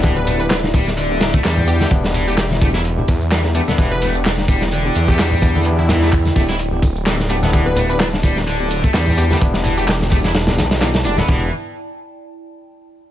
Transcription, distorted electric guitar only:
X:1
M:4/4
L:1/16
Q:"Swing 16ths" 1/4=128
K:Em
V:1 name="Distorted electric guitar"
E, z A, z D z G, z D,3 A, G,4 | z2 E, A, z2 A, E z4 E, z A, B, | E, z A, z D z G, z D,3 A, G,4 | z2 E, A, z2 A, E z4 E, z A, B, |
E, z A, z D z G, z D,3 A, G,4 | z2 E, A, z2 A, E z4 E, z D B, | E,2 z12 z2 |]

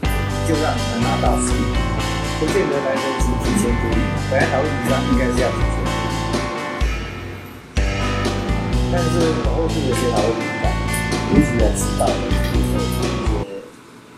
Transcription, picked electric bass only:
X:1
M:4/4
L:1/8
Q:1/4=125
K:G
V:1 name="Picked electric bass" clef=bass
G,,,4 B,,, B,, _A,,, =A,,,- | A,,,3 z2 A,,, A,, F,,, | G,,,4 B,,, B,, _A,,, =A,,,- | A,,,3 z4 z |
G,,,3 A,,, B,,,3 A,,,- | A,,,3 z A,,,3 A,,, | G,,,3 _B,,, =B,,,3 A,,, |]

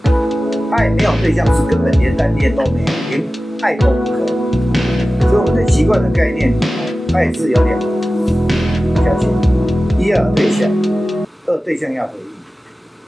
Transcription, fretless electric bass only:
X:1
M:4/4
L:1/16
Q:"Swing 16ths" 1/4=64
K:E
V:1 name="Fretless electric bass" clef=bass
z3 A,,,4 E,, E,,, A,,, z E,,, z4 | z3 B,,,4 F,,, A,,, B,,, z A,,, z2 E,, z | z3 E,,,4 B,,, B,,, E,,, z B,,, z4 |]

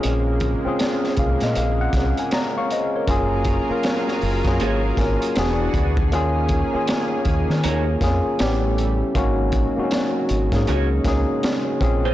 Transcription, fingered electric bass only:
X:1
M:4/4
L:1/16
Q:"Swing 16ths" 1/4=79
K:Abmix
V:1 name="Fingered electric bass" clef=bass
B,,,3 z3 C,, B,, B,,,2 C,, z4 z | G,,,3 z3 G,,, G,, A,,,2 A,,, z =E,,,2 =D,,2 | E,,3 z3 E,, E, E,,2 F,, z =A,,,4 | A,,,3 z3 A,,, A,, D,,2 D,, z3 B,,,2 |]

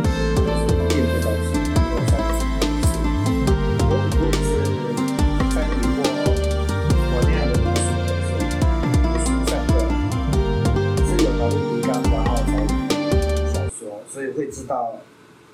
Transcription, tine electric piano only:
X:1
M:4/4
L:1/8
Q:1/4=140
K:Aphr
V:1 name="Tine electric piano"
[E,A,CA]8- | [E,A,CA]6- [E,A,CA] [E,A,CA] | [D,G,B,G]8- | [D,G,B,G]8 |
[D,F,B,F]8- | [D,F,B,F]8 | [D,G,B,G]8- | [D,G,B,G]8 |]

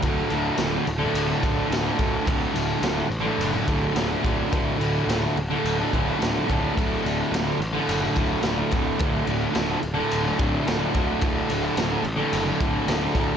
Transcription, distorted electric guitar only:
X:1
M:4/4
L:1/16
Q:1/4=107
K:Clyd
V:1 name="Distorted electric guitar" clef=bass
[D,,A,,D,]2 [D,,A,,D,]2 [D,,A,,D,] [A,,D,]2 [A,,D,]2 [A,,D,] [D,,A,,D,]2 [D,,A,,D,] [A,,D,] [D,,A,,D,]2 | [D,,A,,D,]2 [D,,A,,D,]2 [D,,A,,D,] [A,,D,]2 [A,,D,]2 [A,,D,] [D,,A,,D,]2 [D,,A,,D,] [A,,D,] [D,,A,,D,]2 | [D,,A,,D,]2 [D,,A,,D,]2 [D,,A,,D,] [A,,D,]2 [A,,D,]2 [A,,D,] [D,,A,,D,]2 [D,,A,,D,] [A,,D,] [D,,A,,D,]2 | [D,,A,,D,]2 [D,,A,,D,]2 [D,,A,,D,] [A,,D,]2 [A,,D,]2 [A,,D,] [D,,A,,D,]2 [D,,A,,D,] [A,,D,] [D,,A,,D,]2 |
[D,,A,,D,]2 [D,,A,,D,]2 [D,,A,,D,] [A,,D,]2 [A,,D,]2 [A,,D,] [D,,A,,D,]2 [D,,A,,D,] [A,,D,] [D,,A,,D,]2 | [D,,A,,D,]2 [D,,A,,D,]2 [D,,A,,D,] [A,,D,]2 [A,,D,]2 [A,,D,] [D,,A,,D,]2 [D,,A,,D,] [A,,D,] [D,,A,,D,]2 |]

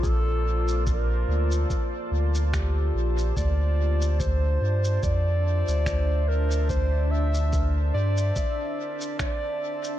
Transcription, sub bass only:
X:1
M:4/4
L:1/16
Q:"Swing 16ths" 1/4=72
K:Dm
V:1 name="Sub bass" clef=bass
B,,,6 D,,2 z2 D,,4 B,,,2 | D,,6 G,,2 F,,3 D,,4- D,,- | D,,6 G,,2 z8 |]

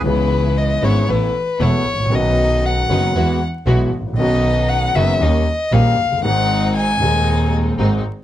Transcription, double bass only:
X:1
M:4/4
L:1/8
Q:1/4=116
K:C#m
V:1 name="Double bass" clef=bass
C,,3 G,,, A,,, z E,,, A,,, | B,,,3 F,,, E,, z B,,, A,,, | B,,,3 F,,, D,, z ^A,,, F,,, | G,,,3 D,,3 G,,, z |]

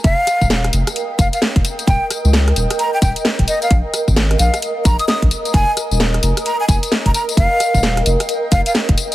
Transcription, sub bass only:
X:1
M:4/4
L:1/16
Q:"Swing 16ths" 1/4=131
K:Fm
V:1 name="Sub bass" clef=bass
F,,, z2 E,,,3 F,,, z3 F,,, z2 F,,, z2 | E,,, z2 D,,3 E,,, z3 E,,, z2 E,,, z2 | B,,, z2 A,,,3 B,,, z3 B,,, z2 B,,, z2 | F,,, z2 E,,,3 F,,, z3 F,,, z2 F,,, z2 |
F,,, z2 E,,,3 F,,, z3 F,,, z2 F,,, z2 |]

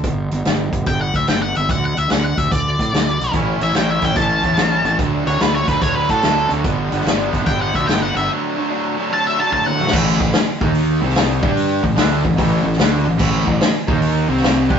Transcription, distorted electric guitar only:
X:1
M:4/4
L:1/8
Q:"Swing" 1/4=146
K:D
V:1 name="Distorted electric guitar" clef=bass
z8 | z8 | [A,,E,A,CE] [A,,E,A,CE] [A,,E,A,CE] [A,,E,A,CE] [A,,E,A,CE] [A,,E,A,CE] [A,,E,A,CE] [A,,E,A,CE] | [D,F,A,D] [D,F,A,D] [D,F,A,D] [D,F,A,D] [D,F,A,D] [D,F,A,D] [D,F,A,D] [D,F,A,D] |
[G,,D,G,B,D] [G,,D,G,B,D] [G,,D,G,B,D] [G,,D,G,B,D] [G,,D,G,B,D] [G,,D,G,B,D] [G,,D,G,B,D] [G,,D,G,B,D] | [D,F,A,D] [D,F,A,D] [D,F,A,D] [D,F,A,D] [D,F,A,D] [D,F,A,D] [D,F,A,D] [D,F,A,D] | [A,,E,A,] [A,,E,] z [^D,^A,^D]2 [=C,G,=C]2 [G,=DG]- | [G,DG] [A,,E,] [D,A,D] [A,,E,] [A,,E,A,] [A,,E,] [D,A,D] [A,,E,] |
[A,,E,A,] [A,,E,] z [^D,^A,^D]2 [=C,G,=C]2 [G,=DG] |]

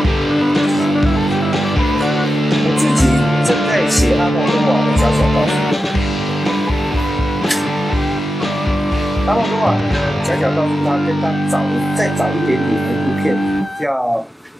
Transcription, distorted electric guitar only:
X:1
M:4/4
L:1/8
Q:1/4=122
K:Dmix
V:1 name="Distorted electric guitar" clef=bass
[G,,D,G,]6- [G,,D,G,] [D,A,D]- | [D,A,D]6 [D,A,D] [D,A,D]- | [D,A,D]6 [D,A,D] z | [G,,D,G,]2 [G,,D,G,] [G,,D,G,] [G,,D,G,]2 [G,,D,G,] [G,,D,G,] |
[G,,D,G,]2 [G,,D,G,] [G,,D,G,] [G,,D,G,]2 [G,,D,G,] [G,,D,G,] | [G,,D,G,]8- | [G,,D,G,]8 |]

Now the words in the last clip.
我自己正在写阿莫多瓦的《悄悄告诉他》。阿莫多瓦的《悄悄告诉他》跟他早再早一点点有一部片叫